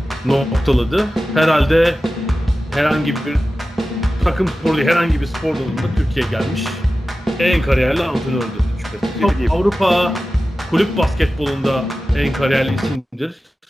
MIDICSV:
0, 0, Header, 1, 2, 480
1, 0, Start_track
1, 0, Tempo, 436681
1, 810, Time_signature, 4, 2, 24, 8
1, 14239, End_track
2, 0, Start_track
2, 0, Title_t, "Drums"
2, 121, Note_on_c, 9, 39, 95
2, 125, Note_on_c, 9, 42, 75
2, 231, Note_off_c, 9, 39, 0
2, 235, Note_off_c, 9, 42, 0
2, 319, Note_on_c, 9, 38, 103
2, 332, Note_on_c, 9, 42, 88
2, 428, Note_off_c, 9, 38, 0
2, 442, Note_off_c, 9, 42, 0
2, 599, Note_on_c, 9, 42, 72
2, 600, Note_on_c, 9, 36, 92
2, 602, Note_on_c, 9, 38, 34
2, 610, Note_on_c, 9, 39, 91
2, 709, Note_off_c, 9, 42, 0
2, 710, Note_off_c, 9, 36, 0
2, 712, Note_off_c, 9, 38, 0
2, 720, Note_off_c, 9, 39, 0
2, 799, Note_on_c, 9, 42, 85
2, 804, Note_on_c, 9, 36, 105
2, 909, Note_off_c, 9, 42, 0
2, 914, Note_off_c, 9, 36, 0
2, 1073, Note_on_c, 9, 42, 72
2, 1089, Note_on_c, 9, 39, 88
2, 1183, Note_off_c, 9, 42, 0
2, 1199, Note_off_c, 9, 39, 0
2, 1276, Note_on_c, 9, 38, 101
2, 1282, Note_on_c, 9, 42, 84
2, 1386, Note_off_c, 9, 38, 0
2, 1392, Note_off_c, 9, 42, 0
2, 1563, Note_on_c, 9, 42, 79
2, 1565, Note_on_c, 9, 39, 93
2, 1673, Note_off_c, 9, 42, 0
2, 1675, Note_off_c, 9, 39, 0
2, 1762, Note_on_c, 9, 36, 107
2, 1766, Note_on_c, 9, 42, 68
2, 1872, Note_off_c, 9, 36, 0
2, 1876, Note_off_c, 9, 42, 0
2, 2036, Note_on_c, 9, 39, 85
2, 2041, Note_on_c, 9, 42, 73
2, 2146, Note_off_c, 9, 39, 0
2, 2151, Note_off_c, 9, 42, 0
2, 2243, Note_on_c, 9, 38, 109
2, 2257, Note_on_c, 9, 42, 93
2, 2353, Note_off_c, 9, 38, 0
2, 2367, Note_off_c, 9, 42, 0
2, 2520, Note_on_c, 9, 36, 103
2, 2523, Note_on_c, 9, 39, 86
2, 2524, Note_on_c, 9, 42, 70
2, 2527, Note_on_c, 9, 38, 34
2, 2630, Note_off_c, 9, 36, 0
2, 2632, Note_off_c, 9, 39, 0
2, 2634, Note_off_c, 9, 42, 0
2, 2637, Note_off_c, 9, 38, 0
2, 2724, Note_on_c, 9, 36, 97
2, 2730, Note_on_c, 9, 42, 86
2, 2834, Note_off_c, 9, 36, 0
2, 2840, Note_off_c, 9, 42, 0
2, 2998, Note_on_c, 9, 42, 73
2, 3001, Note_on_c, 9, 39, 89
2, 3004, Note_on_c, 9, 38, 35
2, 3108, Note_off_c, 9, 42, 0
2, 3111, Note_off_c, 9, 39, 0
2, 3113, Note_off_c, 9, 38, 0
2, 3196, Note_on_c, 9, 38, 107
2, 3203, Note_on_c, 9, 42, 85
2, 3306, Note_off_c, 9, 38, 0
2, 3312, Note_off_c, 9, 42, 0
2, 3475, Note_on_c, 9, 39, 91
2, 3486, Note_on_c, 9, 42, 76
2, 3585, Note_off_c, 9, 39, 0
2, 3596, Note_off_c, 9, 42, 0
2, 3684, Note_on_c, 9, 36, 97
2, 3687, Note_on_c, 9, 42, 77
2, 3794, Note_off_c, 9, 36, 0
2, 3797, Note_off_c, 9, 42, 0
2, 3957, Note_on_c, 9, 39, 93
2, 3962, Note_on_c, 9, 42, 78
2, 4067, Note_off_c, 9, 39, 0
2, 4072, Note_off_c, 9, 42, 0
2, 4157, Note_on_c, 9, 38, 101
2, 4170, Note_on_c, 9, 42, 94
2, 4267, Note_off_c, 9, 38, 0
2, 4280, Note_off_c, 9, 42, 0
2, 4437, Note_on_c, 9, 42, 72
2, 4439, Note_on_c, 9, 36, 92
2, 4439, Note_on_c, 9, 39, 85
2, 4440, Note_on_c, 9, 38, 36
2, 4547, Note_off_c, 9, 42, 0
2, 4549, Note_off_c, 9, 36, 0
2, 4549, Note_off_c, 9, 39, 0
2, 4550, Note_off_c, 9, 38, 0
2, 4645, Note_on_c, 9, 36, 101
2, 4645, Note_on_c, 9, 42, 87
2, 4754, Note_off_c, 9, 42, 0
2, 4755, Note_off_c, 9, 36, 0
2, 4914, Note_on_c, 9, 42, 73
2, 4917, Note_on_c, 9, 39, 87
2, 4919, Note_on_c, 9, 38, 35
2, 5024, Note_off_c, 9, 42, 0
2, 5027, Note_off_c, 9, 39, 0
2, 5029, Note_off_c, 9, 38, 0
2, 5116, Note_on_c, 9, 38, 102
2, 5122, Note_on_c, 9, 42, 93
2, 5226, Note_off_c, 9, 38, 0
2, 5232, Note_off_c, 9, 42, 0
2, 5399, Note_on_c, 9, 42, 85
2, 5401, Note_on_c, 9, 39, 90
2, 5508, Note_off_c, 9, 42, 0
2, 5511, Note_off_c, 9, 39, 0
2, 5603, Note_on_c, 9, 36, 95
2, 5606, Note_on_c, 9, 42, 80
2, 5713, Note_off_c, 9, 36, 0
2, 5716, Note_off_c, 9, 42, 0
2, 5877, Note_on_c, 9, 42, 77
2, 5880, Note_on_c, 9, 39, 92
2, 5987, Note_off_c, 9, 42, 0
2, 5990, Note_off_c, 9, 39, 0
2, 6085, Note_on_c, 9, 38, 55
2, 6195, Note_off_c, 9, 38, 0
2, 6243, Note_on_c, 9, 45, 73
2, 6353, Note_off_c, 9, 45, 0
2, 6353, Note_on_c, 9, 39, 94
2, 6400, Note_on_c, 9, 43, 98
2, 6463, Note_off_c, 9, 39, 0
2, 6510, Note_off_c, 9, 43, 0
2, 6563, Note_on_c, 9, 36, 103
2, 6563, Note_on_c, 9, 42, 86
2, 6672, Note_off_c, 9, 42, 0
2, 6673, Note_off_c, 9, 36, 0
2, 6836, Note_on_c, 9, 42, 73
2, 6837, Note_on_c, 9, 39, 89
2, 6841, Note_on_c, 9, 38, 34
2, 6946, Note_off_c, 9, 42, 0
2, 6947, Note_off_c, 9, 39, 0
2, 6951, Note_off_c, 9, 38, 0
2, 7033, Note_on_c, 9, 38, 104
2, 7040, Note_on_c, 9, 42, 86
2, 7143, Note_off_c, 9, 38, 0
2, 7149, Note_off_c, 9, 42, 0
2, 7325, Note_on_c, 9, 39, 91
2, 7329, Note_on_c, 9, 42, 77
2, 7434, Note_off_c, 9, 39, 0
2, 7439, Note_off_c, 9, 42, 0
2, 7522, Note_on_c, 9, 36, 104
2, 7527, Note_on_c, 9, 42, 73
2, 7632, Note_off_c, 9, 36, 0
2, 7637, Note_off_c, 9, 42, 0
2, 7794, Note_on_c, 9, 39, 86
2, 7798, Note_on_c, 9, 42, 73
2, 7904, Note_off_c, 9, 39, 0
2, 7908, Note_off_c, 9, 42, 0
2, 7992, Note_on_c, 9, 38, 112
2, 8005, Note_on_c, 9, 42, 88
2, 8102, Note_off_c, 9, 38, 0
2, 8115, Note_off_c, 9, 42, 0
2, 8277, Note_on_c, 9, 36, 91
2, 8280, Note_on_c, 9, 42, 73
2, 8284, Note_on_c, 9, 38, 34
2, 8288, Note_on_c, 9, 39, 87
2, 8387, Note_off_c, 9, 36, 0
2, 8390, Note_off_c, 9, 42, 0
2, 8393, Note_off_c, 9, 38, 0
2, 8398, Note_off_c, 9, 39, 0
2, 8481, Note_on_c, 9, 42, 86
2, 8483, Note_on_c, 9, 36, 99
2, 8591, Note_off_c, 9, 42, 0
2, 8593, Note_off_c, 9, 36, 0
2, 8759, Note_on_c, 9, 39, 89
2, 8760, Note_on_c, 9, 42, 70
2, 8869, Note_off_c, 9, 39, 0
2, 8870, Note_off_c, 9, 42, 0
2, 8958, Note_on_c, 9, 38, 105
2, 8964, Note_on_c, 9, 42, 86
2, 9068, Note_off_c, 9, 38, 0
2, 9074, Note_off_c, 9, 42, 0
2, 9248, Note_on_c, 9, 39, 86
2, 9252, Note_on_c, 9, 42, 84
2, 9358, Note_off_c, 9, 39, 0
2, 9362, Note_off_c, 9, 42, 0
2, 9447, Note_on_c, 9, 36, 102
2, 9456, Note_on_c, 9, 42, 74
2, 9557, Note_off_c, 9, 36, 0
2, 9566, Note_off_c, 9, 42, 0
2, 9726, Note_on_c, 9, 39, 87
2, 9726, Note_on_c, 9, 42, 79
2, 9836, Note_off_c, 9, 39, 0
2, 9836, Note_off_c, 9, 42, 0
2, 9925, Note_on_c, 9, 38, 108
2, 9939, Note_on_c, 9, 42, 91
2, 10035, Note_off_c, 9, 38, 0
2, 10049, Note_off_c, 9, 42, 0
2, 10202, Note_on_c, 9, 42, 76
2, 10204, Note_on_c, 9, 36, 97
2, 10211, Note_on_c, 9, 39, 86
2, 10312, Note_off_c, 9, 42, 0
2, 10314, Note_off_c, 9, 36, 0
2, 10321, Note_off_c, 9, 39, 0
2, 10411, Note_on_c, 9, 36, 92
2, 10414, Note_on_c, 9, 42, 90
2, 10521, Note_off_c, 9, 36, 0
2, 10524, Note_off_c, 9, 42, 0
2, 10683, Note_on_c, 9, 42, 70
2, 10689, Note_on_c, 9, 38, 34
2, 10689, Note_on_c, 9, 39, 88
2, 10793, Note_off_c, 9, 42, 0
2, 10799, Note_off_c, 9, 38, 0
2, 10799, Note_off_c, 9, 39, 0
2, 10885, Note_on_c, 9, 38, 109
2, 10891, Note_on_c, 9, 42, 90
2, 10995, Note_off_c, 9, 38, 0
2, 11001, Note_off_c, 9, 42, 0
2, 11166, Note_on_c, 9, 39, 86
2, 11179, Note_on_c, 9, 42, 83
2, 11276, Note_off_c, 9, 39, 0
2, 11289, Note_off_c, 9, 42, 0
2, 11369, Note_on_c, 9, 36, 102
2, 11375, Note_on_c, 9, 42, 77
2, 11479, Note_off_c, 9, 36, 0
2, 11485, Note_off_c, 9, 42, 0
2, 11646, Note_on_c, 9, 42, 78
2, 11647, Note_on_c, 9, 39, 93
2, 11756, Note_off_c, 9, 42, 0
2, 11757, Note_off_c, 9, 39, 0
2, 11835, Note_on_c, 9, 38, 106
2, 11849, Note_on_c, 9, 42, 91
2, 11945, Note_off_c, 9, 38, 0
2, 11959, Note_off_c, 9, 42, 0
2, 12122, Note_on_c, 9, 42, 68
2, 12123, Note_on_c, 9, 36, 100
2, 12125, Note_on_c, 9, 38, 34
2, 12126, Note_on_c, 9, 39, 91
2, 12232, Note_off_c, 9, 42, 0
2, 12233, Note_off_c, 9, 36, 0
2, 12235, Note_off_c, 9, 38, 0
2, 12236, Note_off_c, 9, 39, 0
2, 12327, Note_on_c, 9, 42, 87
2, 12330, Note_on_c, 9, 36, 101
2, 12436, Note_off_c, 9, 42, 0
2, 12440, Note_off_c, 9, 36, 0
2, 12600, Note_on_c, 9, 42, 71
2, 12605, Note_on_c, 9, 39, 91
2, 12710, Note_off_c, 9, 42, 0
2, 12715, Note_off_c, 9, 39, 0
2, 12797, Note_on_c, 9, 38, 103
2, 12803, Note_on_c, 9, 42, 88
2, 12907, Note_off_c, 9, 38, 0
2, 12913, Note_off_c, 9, 42, 0
2, 13087, Note_on_c, 9, 39, 93
2, 13095, Note_on_c, 9, 42, 82
2, 13197, Note_off_c, 9, 39, 0
2, 13205, Note_off_c, 9, 42, 0
2, 13292, Note_on_c, 9, 36, 105
2, 13294, Note_on_c, 9, 38, 57
2, 13401, Note_off_c, 9, 36, 0
2, 13404, Note_off_c, 9, 38, 0
2, 13454, Note_on_c, 9, 38, 63
2, 13564, Note_off_c, 9, 38, 0
2, 13568, Note_on_c, 9, 39, 90
2, 13678, Note_off_c, 9, 39, 0
2, 13778, Note_on_c, 9, 38, 75
2, 13888, Note_off_c, 9, 38, 0
2, 13939, Note_on_c, 9, 43, 96
2, 14049, Note_off_c, 9, 43, 0
2, 14056, Note_on_c, 9, 39, 88
2, 14101, Note_on_c, 9, 38, 94
2, 14166, Note_off_c, 9, 39, 0
2, 14211, Note_off_c, 9, 38, 0
2, 14239, End_track
0, 0, End_of_file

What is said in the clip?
noktaladı. Herhalde herhangi bir takım sporu değil, herhangi bir spor dalında Türkiye gelmiş en kariyerli antrenördü şüphesiz. Avrupa kulüp basketbolunda en kariyerli isimdir.